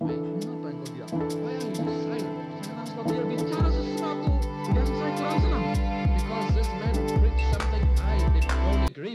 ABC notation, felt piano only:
X:1
M:4/4
L:1/16
Q:"Swing 16ths" 1/4=135
K:C
V:1 name="Felt piano"
[E,DA]8- [E,DA]2 [E,DA]6 | [E,DA]8- [E,DA]3 [E,DA]3 [E,DA]2 | [G,DA]8- [G,DA]2 [G,DA]6 | [G,DA]8- [G,DA]3 z3 [G,DA]2 |
z16 |]